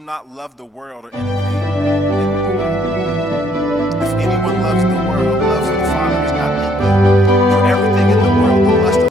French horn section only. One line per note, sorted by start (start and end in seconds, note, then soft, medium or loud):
1.14 1.48 B3 medium
1.51 1.56 D4 medium
1.61 1.67 E4 medium
1.74 2.10 D4 medium
2.11 2.46 G4 medium
2.47 2.58 F#4 medium
2.59 2.94 E4 medium
2.96 3.07 F#4 medium
3.05 3.29 E4 medium
3.30 3.51 D4 medium
3.52 3.87 D4 medium
3.89 3.94 E4 medium
4.01 4.11 E4 medium
4.22 4.46 F#4 medium
4.47 4.57 G4 medium
4.70 4.81 F#4 medium
4.93 5.04 E4 medium
5.16 5.39 G4 medium
5.39 5.63 A4 medium
5.62 5.86 F#4 medium
5.86 6.21 E4 medium
6.23 6.28 D4 medium
6.33 6.43 D4 medium
6.80 7.24 G4 loud
7.27 7.63 B4 medium
7.65 7.70 B4 medium
7.77 7.82 G4 medium
7.82 7.88 A4 medium
7.89 8.10 G4 medium
8.11 8.22 A4 medium
8.20 8.44 B4 medium
8.44 8.68 G4 loud
8.66 8.90 A4 medium
8.90 9.08 B4 loud